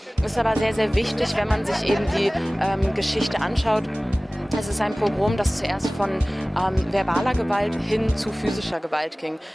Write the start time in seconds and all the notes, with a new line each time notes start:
0.18 G1, kick, closed hi-hat
0.36 G1, closed hi-hat
0.55 E1, snare, closed hi-hat
0.74 D2, closed hi-hat
0.93 kick, closed hi-hat
1.02 D2
1.12 closed hi-hat
1.21 G1
1.32 closed hi-hat
1.40 E1
1.50 A1, kick, closed hi-hat
1.68 A1, closed hi-hat
1.87 G1, snare, closed hi-hat
2.07 E2, kick, closed hi-hat
2.25 closed hi-hat
2.35 E2
2.45 snare, closed hi-hat
2.53 A1
2.64 snare, closed hi-hat
2.73 G1
2.82 D2, kick, closed hi-hat
3.00 D2, closed hi-hat
3.18 B1, snare, closed hi-hat
3.37 A1, snare, closed hi-hat
3.57 kick, snare, closed hi-hat
3.66 A1
3.76 closed hi-hat
3.84 D2
3.94 closed hi-hat
4.03 B1
4.13 G1, kick, closed hi-hat
4.29 G1, closed hi-hat
4.49 E1, snare, closed hi-hat
4.70 D2, kick, closed hi-hat
4.91 snare
4.97 D2
5.08 mid tom
5.16 G1
5.27 floor tom
5.34 E1
5.46 G1, kick, closed hi-hat
5.61 G1, closed hi-hat
5.80 E1, snare, closed hi-hat
6.00 D2, closed hi-hat
6.20 kick, closed hi-hat
6.28 D2
6.41 closed hi-hat
6.46 G1
6.59 closed hi-hat
6.66 E1
6.77 A1, kick, closed hi-hat
6.94 A1, snare, closed hi-hat
7.12 G1, snare, closed hi-hat
7.33 E2, kick, closed hi-hat
7.53 closed hi-hat
7.60 E2
7.73 closed hi-hat
7.79 A1
7.91 closed hi-hat
7.98 G1
8.09 D2, kick, closed hi-hat
8.26 D2, closed hi-hat
8.44 B1, snare, closed hi-hat
8.63 A1, closed hi-hat